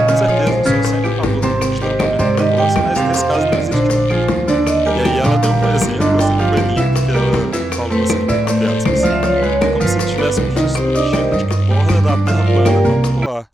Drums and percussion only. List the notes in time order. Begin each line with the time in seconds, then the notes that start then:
0.09 high bongo, high conga, long guiro, maracas
0.27 high bongo, high conga, maracas
0.47 high bongo, high conga, short guiro, claves, maracas
0.66 high bongo, high conga, short guiro, maracas
0.85 high bongo, high conga, long guiro, maracas
1.04 high conga, claves, maracas
1.23 high bongo, low bongo, high conga, short guiro, maracas
1.42 high bongo, high conga, short guiro, maracas
1.61 high bongo, high conga, long guiro, claves, maracas
1.81 high bongo, high conga, maracas
1.99 high bongo, high conga, short guiro, claves, maracas
2.19 high bongo, high conga, short guiro, maracas
2.37 high bongo, high conga, long guiro, maracas
2.57 high conga, maracas
2.76 high bongo, low bongo, high conga, short guiro, claves, maracas
2.95 high bongo, high conga, short guiro, maracas
3.14 high bongo, high conga, long guiro, maracas
3.33 high bongo, high conga, maracas
3.52 high bongo, high conga, short guiro, claves, maracas
3.71 high bongo, high conga, short guiro, maracas
3.90 high bongo, high conga, long guiro, maracas
4.10 high conga, claves, maracas
4.28 high bongo, low bongo, high conga, short guiro, maracas
4.47 high bongo, high conga, short guiro, maracas
4.66 high bongo, high conga, long guiro, claves, maracas
4.86 high bongo, high conga, maracas
5.05 high bongo, high conga, short guiro, claves, maracas
5.24 high bongo, high conga, short guiro, maracas
5.43 high bongo, high conga, long guiro, maracas
5.63 high conga, maracas
5.81 high bongo, low bongo, high conga, short guiro, claves, maracas
6.00 high bongo, high conga, short guiro, maracas
6.19 high bongo, high conga, long guiro, maracas
6.38 high bongo, high conga, maracas
6.57 high bongo, high conga, short guiro, claves, maracas
6.76 high bongo, high conga, short guiro, maracas
6.95 high bongo, high conga, long guiro, maracas
7.14 high conga, claves, maracas
7.33 high bongo, low bongo, high conga, short guiro, maracas
7.53 high bongo, short guiro, maracas
7.71 high bongo, high conga, long guiro, claves, maracas
7.91 high bongo, high conga, maracas
8.10 high bongo, high conga, short guiro, claves, maracas
8.29 high bongo, high conga, short guiro, maracas
8.47 high bongo, high conga, long guiro, maracas
8.67 high conga, maracas
8.85 high bongo, low bongo, high conga, short guiro, claves, maracas
9.04 high bongo, high conga, short guiro, maracas
9.23 high bongo, high conga, long guiro, maracas
9.42 high bongo, high conga, maracas
9.61 high bongo, high conga, short guiro, claves, maracas
9.81 high bongo, high conga, short guiro, maracas
9.99 high bongo, high conga, long guiro, maracas
10.18 high bongo, high conga, claves, maracas
10.37 high bongo, high conga, short guiro, maracas
10.56 low bongo, short guiro, maracas
10.75 high bongo, high conga, long guiro, claves, maracas
10.94 high bongo, high conga, maracas
11.13 high bongo, high conga, short guiro, claves, maracas
11.32 high bongo, high conga, short guiro, maracas
11.51 high bongo, high conga, long guiro, maracas
11.71 high conga
11.89 high bongo, low bongo, high conga, short guiro, claves, maracas
12.08 high bongo, high conga, short guiro, maracas
12.27 high bongo, high conga, long guiro, maracas
12.47 high bongo, high conga
12.65 high bongo, high conga, short guiro, claves, maracas
12.84 high conga, short guiro, maracas
13.04 high bongo, high conga, long guiro, maracas
13.22 high conga, claves